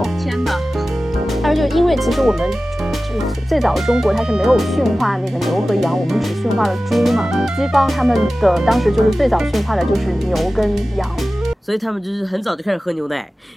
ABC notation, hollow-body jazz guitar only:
X:1
M:4/4
L:1/8
Q:"Swing" 1/4=146
K:Cm
V:1 name="Hollow-body jazz guitar"
[F,CEA] z2 [F,CEA]3 z2 | z4 z [F,CEA] z2 | z6 z [G,B,E] | z4 z [G,B,E] z2 |
z [F,=B,D]2 [F,B,D] z4 | z [F,=B,D]3 z4 | [G,B,E]4- [G,B,E] z3 |]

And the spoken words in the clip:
哦天哪！他说就因为其实我们就最早的中国它是没有驯化那个牛和羊，我们只驯化了猪嘛。西方他们的当时就是最早驯化的就是牛跟羊。所以他们就是很早就开始喝牛奶，